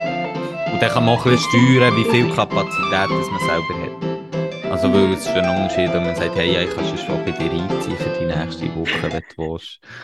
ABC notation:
X:1
M:3/4
L:1/16
Q:"Swing" 1/4=196
K:Am
V:1 name="Violin"
f2 A2 c2 e2 f2 d2 | (3e2 ^g2 b2 d'2 c'2 b2 c'2 | d'2 a2 z4 c'2 e'2 | d'2 ^c'2 =c'2 c'4- c' z |
z12 | z12 | z12 | z12 |
z12 | z12 |]
V:2 name="Steel-string acoustic guitar"
z12 | z12 | z12 | z12 |
z8 c2 d2 | e2 G2 _B2 d2 e2 g2 | f2 e2 d2 B2 c2 B2 | A2 ^G2 =G2 F2 E2 ^F2 |
G2 F2 (3G2 A2 B2 c4 | z8 ^g2 f2 |]
V:3 name="Steel-string acoustic guitar"
[D,F,CDA]2 z2 [D,F,CDA]2 z2 [D,F,CDA]2 z2 | [E,B,D^G]2 z2 [E,B,DG]2 z2 [E,B,DG]2 z2 | [E,G,CEA]2 z2 [E,G,CEA]2 z2 [E,G,CEA]2 z2 | [E,G,CEA]2 z2 [E,G,CEA]2 z2 [E,G,CEA]2 z2 |
[E,G,CEA]2 z2 [E,G,CEA]2 z2 [E,G,CEA]2 z2 | [C,G,_B,EG]2 z2 [C,G,B,EG]2 z2 [C,G,B,EG]2 z2 | [F,CEA]2 z2 [F,CEA]2 z2 [F,CEA]2 z2 | [E,G,^CEA]2 z2 [E,G,CEA]2 z2 [E,G,CEA]2 z2 |
[D,F,CDA]2 z2 [D,F,CDA]2 z2 [D,F,CDA]2 z2 | [E,B,D^G]2 z2 [E,B,DG]2 z2 [E,B,DG]2 z2 |]
V:4 name="Upright bass" clef=bass
D,,12 | E,,4 C,,4 B,,,4 | A,,,12 | E,,12 |
A,,,12 | C,,12 | F,,4 C,,4 B,,,4 | A,,,12 |
D,,12 | E,,12 |]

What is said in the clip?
Und dann kann man auch ein bisschen steuern, wie viel. Kapazität das man selber hat. Also, Mhm. weil es ist ein Unterschied, wenn man sagt, hey, ja, ich kann schon auch bei dir einziehen für die nächste Woche, wenn du willst.